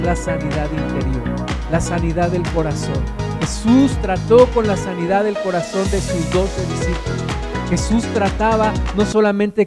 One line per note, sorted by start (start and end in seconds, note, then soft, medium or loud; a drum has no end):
0.00 0.12 B1 medium
0.00 5.81 B2 medium
0.00 1.96 C#3 medium
0.00 1.96 F#3 medium
0.00 0.38 C#4 medium
0.00 0.38 D#4 medium
0.00 5.81 D#4 loud
0.00 0.38 B4 loud
0.00 0.29 B4 loud
0.04 0.11 B3 medium
0.04 kick loud
0.04 closed hi-hat medium
0.16 closed hi-hat medium
0.27 0.60 B1 loud
0.27 1.21 C#5 loud
0.41 0.48 D#4 medium
0.41 closed hi-hat medium
0.53 0.60 B3 medium
0.53 0.59 C#4 medium
0.53 0.59 D#4 medium
0.53 0.59 B4 medium
0.53 kick loud
0.53 snare medium
0.53 clap loud
0.53 closed hi-hat medium
0.65 0.71 C#4 medium
0.65 0.71 D#4 medium
0.65 0.72 F#4 medium
0.65 0.72 B4 medium
0.65 closed hi-hat soft
0.77 1.09 B1 loud
0.77 0.84 B3 medium
0.77 1.28 C#4 medium
0.77 1.28 D#4 medium
0.77 1.28 B4 medium
0.89 0.96 B4 medium
0.89 closed hi-hat soft
1.01 kick loud
1.01 closed hi-hat medium
1.13 1.20 C#5 medium
1.13 closed hi-hat soft
1.25 1.41 B1 medium
1.25 1.32 B3 medium
1.37 closed hi-hat medium
1.50 1.57 B3 medium
1.50 kick loud
1.50 snare medium
1.50 clap loud
1.50 closed hi-hat medium
1.62 1.69 F#5 medium
1.62 closed hi-hat soft
1.74 2.06 B1 medium
1.74 1.81 B3 medium
1.86 1.98 C#4 medium
1.86 1.98 D#4 medium
1.86 1.98 B4 loud
1.86 closed hi-hat soft
1.98 5.81 G#3 medium
1.98 2.05 A#3 medium
1.98 kick loud
1.98 closed hi-hat medium
2.10 closed hi-hat medium
2.22 2.54 G#1 loud
2.22 open hi-hat medium
2.34 2.41 D#4 medium
2.34 closed hi-hat medium
2.46 2.53 A#3 medium
2.46 2.65 B3 medium
2.46 2.66 G#4 medium
2.46 2.66 A#4 loud
2.46 kick loud
2.46 snare medium
2.46 clap loud
2.46 clap medium
2.46 closed hi-hat medium
2.58 2.65 G#4 medium
2.58 closed hi-hat medium
2.71 3.02 G#1 loud
2.71 2.78 A#3 medium
2.71 open hi-hat medium
2.82 3.02 B3 medium
2.82 3.02 G#4 medium
2.82 2.90 A#4 medium
2.82 3.02 A#4 loud
2.82 closed hi-hat soft
2.95 kick loud
2.95 closed hi-hat medium
3.07 3.14 B4 medium
3.07 closed hi-hat soft
3.19 3.35 G#1 loud
3.19 3.26 A#3 medium
3.19 3.44 B3 medium
3.19 3.45 G#4 medium
3.19 3.45 A#4 medium
3.19 open hi-hat medium
3.31 closed hi-hat medium
3.43 3.50 A#3 medium
3.43 kick loud
3.43 snare loud
3.43 clap loud
3.43 clap medium
3.43 closed hi-hat medium
3.55 3.62 G#5 medium
3.55 closed hi-hat soft
3.67 3.99 G#1 medium
3.67 3.74 A#3 medium
3.67 4.06 B3 loud
3.67 4.06 G#4 loud
3.67 4.06 A#4 loud
3.67 open hi-hat medium
3.79 closed hi-hat medium
3.92 3.98 A#3 medium
3.92 kick loud
3.92 closed hi-hat medium
3.92 riser medium
4.04 closed hi-hat medium
4.16 4.48 G#1 loud
4.16 open hi-hat medium
4.28 4.35 D#4 medium
4.28 closed hi-hat medium
4.40 4.47 A#3 medium
4.40 4.46 B3 loud
4.40 4.46 G#4 medium
4.40 4.47 A#4 loud
4.40 kick loud
4.40 snare medium
4.40 clap loud
4.40 clap medium
4.40 closed hi-hat medium
4.52 4.58 B3 loud
4.52 4.59 G#4 medium
4.52 4.58 G#4 medium
4.52 4.59 A#4 loud
4.52 closed hi-hat medium
4.64 4.80 G#1 loud
4.64 4.71 A#3 medium
4.64 5.15 B3 loud
4.64 5.15 G#4 loud
4.64 5.15 B4 loud
4.64 open hi-hat medium
4.76 4.83 A#4 medium
4.76 closed hi-hat soft
5.00 5.07 B4 medium
5.13 5.19 A#3 medium
5.35 5.44 A#3 medium
5.35 5.61 D#5 loud
5.49 5.56 G#5 medium
5.60 5.68 A#3 medium
5.60 6.10 E5 loud
5.73 5.85 B3 medium
5.73 5.85 G#4 medium
5.73 5.85 A#4 loud
5.85 5.92 G#3 loud
5.85 kick loud
5.85 closed hi-hat medium
5.85 crash loud
5.85 downlifter medium
5.85 shaker medium
5.97 6.05 E1 medium
5.97 6.04 B3 medium
5.97 shaker medium
6.08 6.41 B1 medium
6.08 6.16 G#3 medium
6.08 6.83 C#5 loud
6.08 open hi-hat medium
6.08 shaker medium
6.21 6.28 E4 medium
6.21 shaker medium
6.33 kick loud
6.33 snare medium
6.33 clap loud
6.33 clap medium
6.33 closed hi-hat medium
6.33 shaker medium
6.45 6.58 B3 medium
6.45 6.58 E4 medium
6.45 6.58 F#4 medium
6.45 6.58 G#4 medium
6.45 shaker medium
6.58 6.89 E1 medium
6.58 6.65 G#3 medium
6.58 open hi-hat medium
6.58 shaker medium
6.69 6.89 B3 medium
6.69 6.89 E4 medium
6.69 6.89 F#4 medium
6.69 6.89 G#4 loud
6.69 shaker medium
6.81 6.89 G#3 medium
6.81 7.06 B4 loud
6.81 kick loud
6.81 closed hi-hat medium
6.81 shaker medium
6.94 7.01 B4 medium
6.94 clap medium
6.94 shaker soft
7.05 7.38 E1 medium
7.05 7.13 G#3 medium
7.05 7.25 B3 medium
7.05 7.25 E4 medium
7.05 7.25 F#4 medium
7.05 7.25 G#4 medium
7.05 7.30 A#4 medium
7.05 open hi-hat medium
7.05 shaker medium
7.18 7.25 E5 medium
7.18 shaker medium
7.29 7.37 G#3 medium
7.29 7.55 G#4 medium
7.29 kick loud
7.29 snare loud
7.29 clap loud
7.29 clap medium
7.29 closed hi-hat medium
7.29 shaker medium
7.42 7.54 B3 medium
7.42 7.54 E4 medium
7.42 7.53 F#4 medium
7.42 7.55 G#4 loud
7.42 7.49 F#5 medium
7.42 shaker soft
7.53 7.78 B1 loud
7.53 7.62 B3 medium
7.53 7.93 C#4 medium
7.53 7.93 D#4 medium
7.53 7.93 F#4 medium
7.53 7.79 B4 medium
7.53 7.93 B4 loud
7.53 open hi-hat medium
7.53 shaker soft
7.67 shaker medium
7.77 7.86 B3 medium
7.77 8.47 C#5 medium
7.77 kick loud
7.77 closed hi-hat medium
7.77 shaker medium
7.91 7.99 B1 medium
7.91 7.98 C#4 medium
7.91 shaker medium
8.03 8.35 F#2 medium
8.03 8.10 B3 medium
8.03 8.16 C#4 medium
8.03 8.16 D#4 medium
8.03 8.16 F#4 medium
8.03 8.16 G#4 loud
8.03 open hi-hat medium
8.03 shaker medium
8.15 8.22 D#4 medium
8.15 shaker medium
8.27 8.34 B3 medium
8.27 8.46 C#4 medium
8.27 8.46 D#4 medium
8.27 8.46 F#4 medium
8.27 8.46 B4 medium
8.27 kick loud
8.27 snare medium
8.27 clap loud
8.27 clap medium
8.27 closed hi-hat medium
8.27 shaker medium
8.39 shaker medium
8.51 8.83 B1 medium
8.51 8.58 B3 medium
8.51 open hi-hat medium
8.51 shaker medium
8.63 8.82 C#4 medium
8.63 8.82 D#4 medium
8.63 8.83 F#4 medium
8.63 8.83 A#4 loud
8.63 shaker medium
8.75 8.82 B3 medium
8.75 kick loud
8.75 closed hi-hat medium
8.75 shaker medium
8.88 8.95 C#5 medium
8.88 clap medium
8.88 shaker soft
8.99 9.12 B1 medium
8.99 9.07 B3 medium
8.99 9.12 C#4 medium
8.99 9.12 D#4 medium
8.99 9.12 F#4 medium
8.99 9.12 B4 loud
8.99 open hi-hat medium
8.99 shaker medium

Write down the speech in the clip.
la sanidad interior, la sanidad del corazón. Jesús trató con la sanidad del corazón de sus doce discípulos. Jesús trataba no solamente